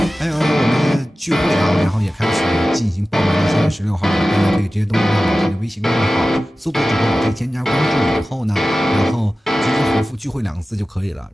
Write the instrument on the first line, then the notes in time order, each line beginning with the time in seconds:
overdriven electric guitar
0.41 F2 D#3 A3 D4
0.56 F2 D#3 A3 D4
1.32 F2 D#3 A3 D4
1.47 F2 D#3 A3 D4
2.22 C3 A#3 E4 A4
2.37 C3 A#3 E4 A4
3.14 F2 D#3 A3 D4
3.29 F2 D#3 A3 D4
4.04 G2 F3 B3 E4
4.19 G2 F3 B3 E4
4.94 G2 F3 B3 E4
5.10 G2 F3 B3 E4
5.84 C3 A#3 E4 A4
6.01 C3 A#3 E4 A4
6.75 C3 A#3 E4 A4
6.91 C3 A#3 E4 A4
7.66 C3 A#3 E4 A4
7.81 C3 A#3 E4 A4
8.56 C3 A#3 E4 A4
8.71 C3 A#3 E4 A4
9.47 C3 A#3 E4 A4
9.62 C3 A#3 E4 A4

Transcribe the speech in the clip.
还有我们聚会啊，然后也开始进行报名了。三月十六号的，大家可以直接登录到老 T 的微信公众号，搜索主播老 T，添加关注以后呢，然后。直接回复“聚会”两个字就可以了。